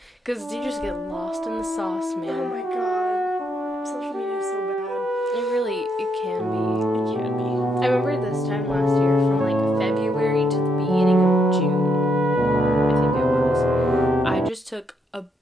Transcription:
0.38 flugelhorn D4
1.13 flugelhorn E4
2.25 flugelhorn G4
2.63 flugelhorn F#4
3.40 flugelhorn D4
4.14 flugelhorn G4
4.89 flugelhorn B4
5.67 flugelhorn A4
6.40 euphonium A2, flugelhorn F#4
6.79 flugelhorn A4
7.14 euphonium B2, flugelhorn G4
7.52 flugelhorn F#4
7.90 flugelhorn G4
8.28 euphonium D3
8.64 euphonium C#3, flugelhorn A4
9.39 euphonium A2, flugelhorn C#5
9.75 flugelhorn B4
10.14 euphonium D3, flugelhorn A4
10.51 flugelhorn G4
10.86 euphonium F#3, flugelhorn A4
11.24 flugelhorn B4
11.61 euphonium D3, flugelhorn B4
12.37 bass trombone D2, euphonium B2
12.75 euphonium D3
13.13 bass trombone E2, euphonium C3, flugelhorn C5
13.51 euphonium B2
13.86 euphonium C3, flugelhorn G4
14.25 bass trombone G2, flugelhorn E4

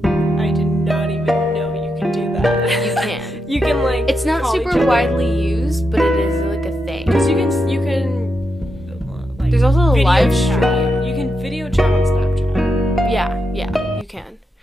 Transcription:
0.04 upright bass D#2, hollow-body jazz guitar D#3 G3 F4
0.90 hollow-body jazz guitar D#5
1.28 hollow-body jazz guitar A#4 D5 F5
2.02 hollow-body jazz guitar G3 F4
2.38 upright bass A#2
2.44 hollow-body jazz guitar A#4 D5 G5
3.56 upright bass C2
3.62 hollow-body jazz guitar G4 A#4 D#5
4.72 upright bass C#2, hollow-body jazz guitar E3 B3
4.79 hollow-body jazz guitar E4 G#4 C#5
5.97 hollow-body jazz guitar D#4 E4 B4
7.06 upright bass F#2, hollow-body jazz guitar F#3 A#3
7.11 hollow-body jazz guitar C#4 E4 G4
7.15 hollow-body jazz guitar A#4
8.62 upright bass E2
9.01 upright bass C2
9.40 upright bass B1
10.21 hollow-body jazz guitar F#3 A#3
10.25 hollow-body jazz guitar D#4
10.62 hollow-body jazz guitar A#4 D#5 F#5
11.73 upright bass F#1
11.78 hollow-body jazz guitar F#4 A#4 D#5
12.55 hollow-body jazz guitar F#3 A#3 D#4
12.98 hollow-body jazz guitar F5
13.70 upright bass G#2
13.75 hollow-body jazz guitar D#5

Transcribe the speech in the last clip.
I did not even know you could do that. You can. you can like. It's not super widely used, but it is like a thing. Because you can you can like There's also a live chat. stream. You can video chat on Snapchat. Yeah, yeah, you can.